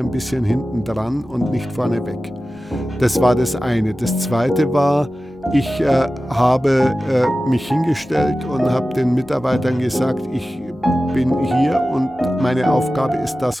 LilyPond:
<<
  \new Staff \with { instrumentName = "Grand piano" } { \time 3/4 \key des \major \tempo 4 = 133 r2. | r2. | r2. | r2. |
f''8 ees''8 f''4 f''4 | aes''4 bes''4 aes''4 | ges''4 ees''2~ | ees''2. |
aes''4. ges''8 f''4 | ees''4 ges''4 f''4 | }
  \new Staff \with { instrumentName = "Grand piano" } { \clef bass \time 3/4 \key des \major <des,, des,>4 <f des' aes'>2 | <aes,, aes,>4 <f des' aes'>2 | <des,, des,>4 <ges des' bes'>2 | <ges,, ges,>4 <ges des' bes'>2 |
<des,, des,>4 <f des' aes'>2 | <aes,, aes,>4 <f des' aes'>2 | <ees,, ees,>4 <ges c' aes'>2 | <aes,, aes,>4 <ges c' aes'>2 |
<f,, f,>4 <f des' aes'>2 | <ges,, ges,>4 <ees des' a'>2 | }
>>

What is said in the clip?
ein bisschen hinten dran und nicht vorne weg. Das war das eine. Das zweite war, ich äh, habe äh, mich hingestellt und habe den Mitarbeitern gesagt, ich bin hier und meine Aufgabe ist das